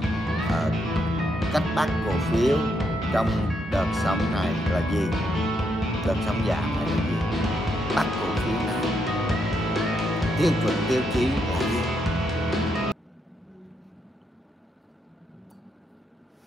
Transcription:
0.04 picked electric bass A1, overdriven electric guitar A2, clean electric guitar C#5, kick, floor tom
0.27 clean electric guitar E5, floor tom
0.37 picked electric bass B1, overdriven electric guitar B2
0.49 picked electric bass A1, overdriven electric guitar A2, kick, snare
0.61 picked electric bass A1, overdriven electric guitar A2, floor tom
0.72 picked electric bass A1, overdriven electric guitar A2
0.84 picked electric bass E2, overdriven electric guitar E3
0.96 clean electric guitar E5, kick, floor tom, mid tom
1.18 picked electric bass A1, overdriven electric guitar A2, clean electric guitar D#5, floor tom
1.41 picked electric bass F#2, overdriven electric guitar F#3, kick, snare
1.53 floor tom
1.64 picked electric bass A2, overdriven electric guitar A3, clean electric guitar C#5
1.88 clean electric guitar C#5, kick, floor tom
2.10 picked electric bass B1, overdriven electric guitar B2, clean electric guitar E5, floor tom
2.22 picked electric bass E2, overdriven electric guitar E3
2.33 picked electric bass A1, overdriven electric guitar A2, kick, snare
2.45 picked electric bass A2, overdriven electric guitar A3, floor tom
2.69 picked electric bass A1, overdriven electric guitar A2
2.80 clean electric guitar E5, kick, floor tom, mid tom
3.03 picked electric bass B1, overdriven electric guitar B2, clean electric guitar E5, floor tom
3.14 picked electric bass A1, overdriven electric guitar A2, clean electric guitar D#5
3.27 kick, snare
3.39 floor tom
3.50 clean electric guitar C#5
3.72 picked electric bass A1, overdriven electric guitar A2, clean electric guitar A4, kick, floor tom
3.97 clean electric guitar C#5, floor tom
4.07 picked electric bass B1, overdriven electric guitar B2
4.20 picked electric bass A1, overdriven electric guitar A2, kick, snare
4.30 picked electric bass A1, overdriven electric guitar A2, floor tom
4.42 picked electric bass A1, overdriven electric guitar A2
4.54 picked electric bass E2, overdriven electric guitar E3
4.66 clean electric guitar C#5, kick, floor tom, mid tom
4.89 picked electric bass A1, overdriven electric guitar A2, floor tom
5.01 clean electric guitar B4
5.12 picked electric bass F#2, overdriven electric guitar F#3, clean electric guitar B4, kick, snare
5.25 floor tom
5.33 picked electric bass A2, overdriven electric guitar A3, clean electric guitar A4
5.59 kick
5.82 picked electric bass B1, overdriven electric guitar B2, kick
5.93 picked electric bass E2, overdriven electric guitar E3, kick
6.05 picked electric bass A1, overdriven electric guitar A2, kick
6.16 picked electric bass A2, overdriven electric guitar A3
6.28 picked electric bass B1, overdriven electric guitar B2, kick
6.40 kick
6.50 picked electric bass C#2, overdriven electric guitar C#3, kick
6.62 picked electric bass D2, overdriven electric guitar D3
6.74 kick
6.85 picked electric bass E2, overdriven electric guitar E3, snare
6.98 picked electric bass A1, overdriven electric guitar A2, kick
7.21 kick
7.32 picked electric bass E2, overdriven electric guitar E3, snare
7.44 picked electric bass F#1, overdriven electric guitar F#2 C#3 F#3 A3 C#4 F#4, kick, ride
7.67 picked electric bass F#1, overdriven electric guitar F#3 A3 C#4 F#4, kick, ride
7.89 picked electric bass F#1, overdriven electric guitar F#2 C#3 F#3 A3 C#4 F#4, clean electric guitar G#4, snare, ride
8.13 overdriven electric guitar F#3 A3 C#4 F#4, ride
8.37 picked electric bass B1, overdriven electric guitar B2 F#3 B3 D#4 F#4, clean electric guitar B4, kick, ride
8.60 picked electric bass B1, ride
8.83 picked electric bass B1, overdriven electric guitar F#3 B3 D#4 F#4, snare, ride
9.06 picked electric bass G#1, overdriven electric guitar B3 D#4 F#4, clean electric guitar D#5, ride
9.29 picked electric bass A1, overdriven electric guitar A2 E3 A3 C#4 E4, clean electric guitar E5, kick, ride
9.52 picked electric bass A1, overdriven electric guitar A3 C#4 E4, kick, ride
9.75 picked electric bass A1, overdriven electric guitar A2 E3 A3 C#4 E4, clean electric guitar D#5, snare, ride
9.99 overdriven electric guitar A3 C#4 E4, ride
10.22 picked electric bass A1, clean electric guitar C#5, kick, ride
10.45 picked electric bass A1, ride
10.67 picked electric bass A1, overdriven electric guitar E3 A3 C#4 E4, clean electric guitar B4, snare, ride
10.81 snare
10.91 picked electric bass F#1, overdriven electric guitar A3 C#4 E4, ride
11.14 picked electric bass E1, overdriven electric guitar E2 B2 E3 G#3 B3 E4, kick, ride
11.37 picked electric bass E1, overdriven electric guitar E3 G#3 B3 E4, kick, ride
11.59 picked electric bass E1, overdriven electric guitar E2 B2 E3 G#3 B3 E4, clean electric guitar G#4, snare, ride
11.83 overdriven electric guitar E3 G#3 B3 E4, ride
12.06 picked electric bass E1, clean electric guitar B4, kick, ride
12.29 picked electric bass E1, ride
12.52 picked electric bass E1, overdriven electric guitar E3 G#3 B3 E4, snare, ride
12.65 snare
12.75 picked electric bass C2, overdriven electric guitar E3 G#3 B3 E4, clean electric guitar D#5, ride

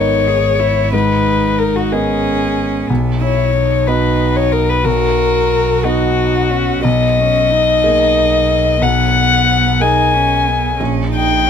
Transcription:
Already playing: double bass G#1, grand piano G#2 B3 A#4 D#5, cello D#4, violin C#5
0.28 cello G#4
0.60 cello E4
0.93 grand piano G#2, cello D#4, violin B4
1.58 violin A#4
1.76 violin F#4
1.92 grand piano B3 A#4 D#5, cello C#4, violin G#4
2.89 double bass B1, grand piano B1, cello B3
3.21 cello E4, violin C#5
3.53 cello D#4
3.87 grand piano B3 F#4 D#5, violin B4
4.36 violin C#5
4.52 violin A#4
4.69 violin B4
4.85 grand piano B1, cello F#4, violin A#4
5.84 grand piano B3 F#4 D#5, cello D#4, violin F#4
6.17 cello D#4
6.50 cello C#4
6.84 grand piano B1, double bass B1, cello B3, violin D#5
7.19 cello C#4
7.50 cello D#4
7.84 grand piano A#3 G#4 D#5
8.81 grand piano B1, cello B3, violin F#5
9.80 cello D#4, grand piano G#4 A#4 D#5, violin G#5
10.14 cello C#4
10.47 cello B3
10.79 grand piano A#1, double bass A#1, cello C#4
11.11 cello D#4
11.15 violin G5

